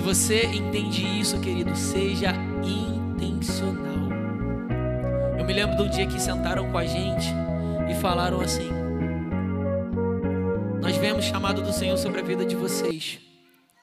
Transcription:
Already playing: F#3 A#3 C#4 G#4
0.12 F#2
0.42 F#2 F#3 A#3 C#4 G#4
0.73 G#2
1.03 F#3 A#3 C#4 G#4
1.35 F#2
1.65 F#2 A#3 C#4 G#4
1.95 F2
2.26 F#2 F#3 A#3 C#4
2.30 G#4
2.57 F#2
2.87 F#2
3.17 E2
3.48 F#2 F#3 A#3 C#4 G#4
3.79 muted fingered electric bass stroke
3.95 F#2
4.09 G#2 F#3 A#3 C#4 G#4
4.41 A#1
4.69 B1 B2 B3 D#4 F#4 D#5
5.02 B1 C#5
5.31 B2 B3 F#4 D#5
5.63 C#2 E5
5.92 B2 B3 F#4 F#5
6.25 B1 E5
6.54 B1 B2 B3 F#4 D#5
6.85 D#2 E5
7.16 E2 E3 B3 G#4
7.47 E2 D#5
7.78 E2 B3 D#4 G#4
8.08 D#2 B4
8.40 B3 D#4 G#4
8.70 E2
9.00 E3 B3 D#4 G#4
9.31 F#2 F#3 A#3 C#4 G#4
9.64 C#5
9.93 F#2 A#4
10.22 F#2 F#3 C#4 G#4
10.54 G#2 B4
10.85 F#3 A#3 C#4 G#4 C#5
11.16 F#2 D#5
11.45 F#2 A#3 C#4 G#4
11.76 F2 C#5
12.07 F#3 A#3 C#4 G#4 A#4
12.68 F#3 A#3 C#4 G#4

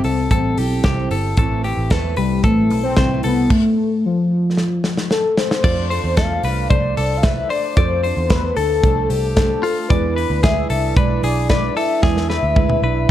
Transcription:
Already playing: C4
0.04 C2 G3 C4 E4 A4, open hi-hat
0.31 A1 G3 C4 E4 A4, kick, closed hi-hat
0.57 B1 G3 C4 E4 G4 A4, open hi-hat
0.84 C2 C3 E3 G3 C4 E4 G4 A4, kick, snare, closed hi-hat
1.11 G1 G3 C4 E4 A4, open hi-hat
1.37 A1 A2 E3 A3 C4 E4 A4 B4, kick, closed hi-hat
1.63 A3 C4 E4 G4 B4, open hi-hat
1.77 A1
1.90 E2 A2 E3 A3 C4 E4 A4 B4, kick, snare, closed hi-hat
2.16 C2 G3 A3 C4 E4 B4, open hi-hat
2.43 A1 A3 C4 E4 A4 B4, kick, closed hi-hat
2.70 B1 A3 C4 E4 B4, open hi-hat
2.84 C4
2.96 C2 A2 E3 A3 C4 E4 B4 C5, kick, snare, closed hi-hat
3.22 C2 A3 B3 C4 E4 A4 B4, open hi-hat
3.50 A3, kick, crash
4.06 F3
4.57 snare
4.84 snare
4.97 snare
5.11 A4, snare
5.37 C5, snare
5.51 snare
5.62 F2 F3 A3 D4 F4 A4 C5 D5, kick, crash
5.89 D4 A4 C5, open hi-hat
6.04 E2
6.17 A3 D4 A4 C5 F5, kick, snare, closed hi-hat
6.43 C2 D4 A4 B4 C5, open hi-hat
6.69 C2 F3 A3 D4 A4 C5 D5, kick, closed hi-hat
6.97 C2 D4 A4 C5, open hi-hat
7.17 F5
7.22 A3 D4 A4 B4 C5 E5, kick, snare, closed hi-hat
7.49 D4 A4 C5 D5, open hi-hat
7.76 F2 F3 A3 D4 F4 A4 C5 D5, kick, closed hi-hat
8.03 D4 A4 C5, open hi-hat
8.17 E2
8.29 A3 D4 A4 B4 C5, kick, snare, closed hi-hat
8.56 D2 D4 A4 C5, open hi-hat
8.83 C2 F3 A3 D4 A4 C5, kick, closed hi-hat
9.09 C2 D4 G4 A4 C5, open hi-hat
9.36 A3 D4 A4 C5, kick, snare, closed hi-hat
9.63 D4 F4 A4 C5, open hi-hat
9.89 E2 E3 G#3 D4 E4 G#4 B4 D5, kick, closed hi-hat
10.16 D4 E4 B4, open hi-hat
10.30 D2
10.42 G#3 D4 E4 G#4 B4 E5, kick, snare, closed hi-hat
10.69 C2 D4 E4 A4 B4, open hi-hat
10.96 B1 E3 G#3 D4 E4 B4 D5, kick, closed hi-hat
11.22 B1 D4 E4 G#4 B4, open hi-hat
11.49 G#3 D4 E4 B4 D5, kick, snare, closed hi-hat
11.75 D4 E4 A4 B4 E5, open hi-hat
12.01 E2 E3 G#3 D4 E4 G#4 B4 D5, kick, snare
12.17 snare
12.28 D4 E4 B4, snare
12.43 D2
12.55 G#3 D4 E4 B4, kick
12.70 high tom
12.82 B1 D4 E4 B4

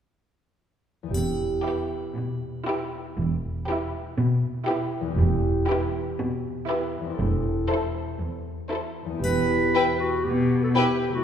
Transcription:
1.03 E2 B3
1.08 E4 G4
1.14 E1 E2, triangle
1.65 E4 G4 B4
2.16 B2
2.67 E4 G4 B4
3.17 E1 E2
3.67 E4 G4 B4
4.18 B2
4.68 E4 G4 B4
5.01 E2
5.05 B3
5.10 E4
5.14 E1 G4
5.19 E2
5.69 E4 G4 B4
6.18 B2
6.68 E4 G4 B4
7.01 E2
7.05 C4
7.10 E4
7.14 A4
7.18 E1 E2
7.69 E4 A4 C5
8.20 E2
8.71 E4 A4 C5
9.05 E2
9.10 B3
9.14 E4
9.19 G4 B4
9.23 E1 E2, triangle
9.75 E4 B4 G5
10.00 F#4
10.25 B2 G4
10.64 A4
10.75 E4 G4 B4 G5
11.08 C3
11.13 A3 F#4
11.17 E4

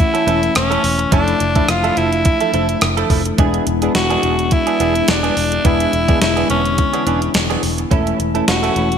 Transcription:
Already playing: E3 A3 C#4 E4
0.00 E4
0.14 A3 C#4 E4 A4, closed hi-hat
0.26 E1 E3 A3 C#4 E4 A4, closed hi-hat
0.42 muted clean electric guitar stroke, closed hi-hat
0.55 E1 C#4, muted clean electric guitar stroke, cross-stick, closed hi-hat
0.70 A3 C#4 E4 A4, closed hi-hat
0.83 E1, muted clean electric guitar stroke, open hi-hat
0.99 muted clean electric guitar stroke, closed hi-hat
1.11 F1 F3 A3 D4 E4 A4, kick, closed hi-hat
1.28 closed hi-hat
1.40 F1, muted clean electric guitar stroke, closed hi-hat
1.55 E3 F3 A3 D4 E4 A4, kick, closed hi-hat
1.62 F3
1.68 F1 F4, cross-stick, closed hi-hat
1.84 F3 A3 E4 A4, closed hi-hat
1.97 F1 F3 A3 E4 A4, closed hi-hat
2.13 closed hi-hat
2.25 muted clean electric guitar stroke, kick, closed hi-hat
2.40 F3 A3 E4 A4, closed hi-hat
2.53 F1 F3 A3 D4 E4 A4, closed hi-hat
2.69 muted clean electric guitar stroke, closed hi-hat
2.81 F1, muted clean electric guitar stroke, cross-stick, closed hi-hat
2.97 F3 A3 E4 A4, closed hi-hat
3.10 F1 F3 A3 E4 A4, kick, open hi-hat
3.25 muted clean electric guitar stroke, closed hi-hat
3.38 E1 E3 G#3 B3 D4 E4 G#4, kick, closed hi-hat
3.54 closed hi-hat
3.67 E1, muted clean electric guitar stroke, closed hi-hat
3.82 E3 G#3 B3 D4 E4 G#4, closed hi-hat
3.95 E1 F#4, snare, closed hi-hat
4.10 E3 B3 D4 G#4, closed hi-hat
4.23 E1 E3 B3 D4 G#4, closed hi-hat
4.39 muted clean electric guitar stroke, closed hi-hat
4.51 E4, muted clean electric guitar stroke, kick, closed hi-hat
4.67 E3 B3 D4 G#4, closed hi-hat
4.79 E1 E3 G#3 B3 D4 E4 G#4, closed hi-hat
4.95 closed hi-hat
5.08 E1 D4, muted clean electric guitar stroke, snare, closed hi-hat
5.23 E3 B3 D4 G#4, closed hi-hat
5.36 E1, muted clean electric guitar stroke, open hi-hat
5.52 muted clean electric guitar stroke, closed hi-hat
5.64 E1 E3 G#3 B3 D4 E4 G#4, kick, closed hi-hat
5.80 closed hi-hat
5.93 E1, muted clean electric guitar stroke, closed hi-hat
6.08 D3 E3 G#3 B3 D4 E4 G#4, kick, closed hi-hat
6.22 E1 E4, snare, closed hi-hat
6.36 E3 B3 D4 G#4, closed hi-hat
6.49 E1 E3 B3 C#4 D4 G#4, closed hi-hat
6.65 closed hi-hat
6.78 muted clean electric guitar stroke, kick, closed hi-hat
6.93 E3 B3 D4 G#4, closed hi-hat
7.06 E1 E3 G#3 B3 D4 E4 G#4, closed hi-hat
7.22 muted clean electric guitar stroke, closed hi-hat
7.34 E1, muted clean electric guitar stroke, snare, closed hi-hat
7.50 E3 B3 D4 G#4, closed hi-hat
7.63 E1, muted clean electric guitar stroke, open hi-hat
7.78 muted clean electric guitar stroke, closed hi-hat
7.91 E1 E3 A3 C#4 E4 A4, kick, closed hi-hat
8.07 closed hi-hat
8.19 E1, muted clean electric guitar stroke, closed hi-hat
8.34 E3 A3 C#4 E4 A4, closed hi-hat
8.48 E1 F#4, snare, closed hi-hat
8.63 A3 C#4 E4 A4, closed hi-hat
8.75 E1 A3 C#4 E4 A4, closed hi-hat
8.92 muted clean electric guitar stroke, closed hi-hat

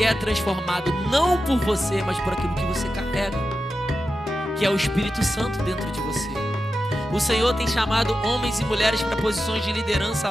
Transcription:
Already playing: G#1 F#4 B4
0.10 F#3 B3 D#4 G#4, high bongo, high conga, claves
0.29 D#2 F#3 B3 D#4 G#4 C#5, high conga
0.48 muted nylon-string guitar stroke, high bongo, high conga
0.67 F#4 B4, high conga
0.86 C#2 F#3 B3 D#4 G#4 B4, high bongo, low bongo, high conga, claves
1.06 G#4, high conga
1.23 C#3 E3 G#3 C#4 E4 F#4, high bongo, high conga
1.43 E3 G#3 C#4 E4, high bongo, high conga
1.62 E3 G#3 C#4 E4 G#4, high bongo, high conga, claves
1.81 G#1 E3 G#3 C#4 E4 G#4, high conga
2.00 G#4 C#5, muted nylon-string guitar stroke, high bongo, high conga
2.19 F#1 E4, high bongo, high conga, claves
2.37 E1 E3 G#3 C#4 E4, high bongo, low bongo, high conga
2.57 C#5 E5, high bongo, high conga
2.75 B2 E3 G#3 B3 E4 B4, high bongo, high conga, claves
2.94 E3 G#3 B3 E4 B4, high conga
3.13 E3 G#3 B3 E4, high bongo, high conga, claves
3.32 B1 E3 G#3 B3 E4 G#4 C#5, high conga
3.51 muted nylon-string guitar stroke, high bongo, high conga
3.70 B4, high conga
3.89 D#2 G#3 B3 E4 E5, high bongo, low bongo, high conga, claves
4.08 G#4, high conga
4.26 D#3 A#3 D#4 G4, high bongo, high conga
4.45 A#3 D#4 G4, high conga
4.64 D#3 A#3 D#4 G4 A#4, high bongo, high conga, claves
4.83 A#1 A#3 D#4 G4, low bongo, high conga
5.02 G4 D#5, muted nylon-string guitar stroke, low bongo, high conga
5.21 A#1 G4, low bongo, low conga, claves
5.40 G#1 D#3 A#3 D#4 G4, low bongo, low conga
5.59 C#5 D#5, low bongo, low conga
5.78 D#3 G#3 B3 D#4 G#4 B4, high bongo, high conga, claves
5.97 G#3 B3 D#4 G#4 B4, high conga
6.16 G#3 B3 D#4 G#4, high bongo, high conga, claves
6.35 G#2 G#3 B3 D#4 G#4 C#5, high conga
6.53 muted nylon-string guitar stroke, high bongo, high conga
6.72 B4, high conga
6.91 C#2 G#3 B3 D#4 G#4 D#5, high bongo, low bongo, high conga, claves
7.10 G#4, high conga
7.29 C#3 E3 G#3 C#4 E4 F#4, high bongo, high conga
7.48 E3 G#3 C#4 E4, high bongo, high conga
7.67 E3 G#3 C#4 E4 G#4, high bongo, high conga, claves
7.85 G#1 E3 G#3 C#4 E4 G#4, high conga
8.04 G#4 C#5, muted nylon-string guitar stroke, high bongo, high conga
8.24 G#1 E4, high bongo, high conga, claves
8.42 A#1 E3 G#3 C#4 E4, high bongo, low bongo, high conga
8.61 B4 C#5, high bongo, high conga
8.80 E3 A#3 C#4 E4 A#4, high bongo, high conga, claves
8.99 A#3 C#4 E4 A#4, high conga
9.18 E3 A#3 C#4 E4, high bongo, high conga, claves
9.37 E2 A#3 C#4 E4 B4, high conga
9.56 muted nylon-string guitar stroke, high bongo, high conga
9.75 A#4, high conga
9.94 D#2 A#3 C#4 E4 C#5, high bongo, low bongo, high conga, claves
10.12 G4, high conga

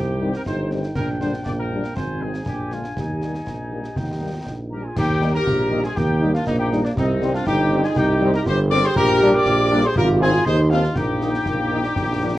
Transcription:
Already playing: C2 C4 D#4 G4 G5
0.21 D#3 G3 C4
0.34 A#4, snare
0.46 G1 D#4 C5, concert bass drum, snare
0.71 D#3 G3 C4, snare
0.83 snare
0.96 A#1 D4 A#4 G5, concert bass drum, snare, crash
1.21 D3 G3 D4 C5, snare
1.34 snare
1.45 A#1 A#3 D5, concert bass drum, snare
1.58 A#4
1.71 D3 G3 D4
1.84 snare
1.95 G#1 C4 D#4 C5 G#5, concert bass drum, snare
2.21 D#3 G#3 C4 G#4
2.34 snare
2.46 A#1 D4 G4, concert bass drum, snare
2.71 D3 G#3 A#3 F4, snare
2.84 snare
2.95 D#2 D#4 G4, concert bass drum, snare
3.21 D#3 G3 A#3, snare
3.34 snare
3.46 A#1 D#4, concert bass drum, snare
3.71 D#3 G3 A#3
3.84 G4, snare
3.96 D#2 G5, concert bass drum, snare
4.20 D#3 G3 A#3
4.33 F4
4.46 A#1 D#4, concert bass drum, snare
4.70 D#3 G3 A#3 G4 A#4 A#5
4.83 D4 F4 G#4 G#5
4.95 D#2 D#4 G4 G5, concert bass drum, snare, crash
5.21 D#3 G3 A#3 D#4, snare
5.34 G4 A#4 A#5, snare
5.45 A#1 G3, concert bass drum, snare
5.70 D#3 G3 A#3 D#4
5.84 F4 G#4 G#5, snare
5.95 D#2 A#3 D#4 G4 G5, concert bass drum, snare
6.20 D#3 G3 A#3 D#4
6.34 D4 F4 F5, snare
6.46 A#1 A#3 D#4 D#5, concert bass drum, snare
6.58 D#4 G4 G5
6.70 D#3 G3 A#3 D#4, snare
6.84 A#3 D4 D5, snare
6.96 C2 C4 D#4 D#5, concert bass drum, snare
7.21 D#3 G3 C4, snare
7.33 D4 F4 F5, snare
7.46 G1 D#4 G4 G5, concert bass drum, snare
7.71 D#3 G3 C4
7.84 F4 G#4 G#5, snare
7.96 C2 D#4 G4 G5, concert bass drum, snare
8.21 D#3 G3 C4
8.33 G4 A#4 A#5, snare
8.46 G1 G4 C5 C6, concert bass drum, snare
8.70 D#3 G3 C4 A#4 D5 D6, snare
8.84 G#4 C5 C6, snare
8.96 A#1 G4 A#4 A#5, concert bass drum, snare, crash
9.21 G3 A#3 D4, snare
9.33 A#4 D5 D6, snare
9.46 A#1, concert bass drum, snare
9.71 G3 A#3 D4
9.83 G#4 C5 C6, snare
9.96 G#1 F4 G4 A#4 A#5, concert bass drum, snare
10.20 D#3 C4 D#4 F4 G#4 G#5
10.33 snare
10.45 D#2 D#4 G#4 C5 C6, concert bass drum, snare
10.70 D#3 C4 D4 D#4 F4 F5, snare
10.83 snare
10.95 A#1 A#3 D#4 G4 G5, concert bass drum, snare
11.21 D#3 A#3 D#4, snare
11.34 snare
11.45 A#1 A#3, concert bass drum, snare
11.71 D#3 A#3 D#4
11.84 D4, snare
11.96 A#1, concert bass drum, snare
12.22 F3 A#3 D4

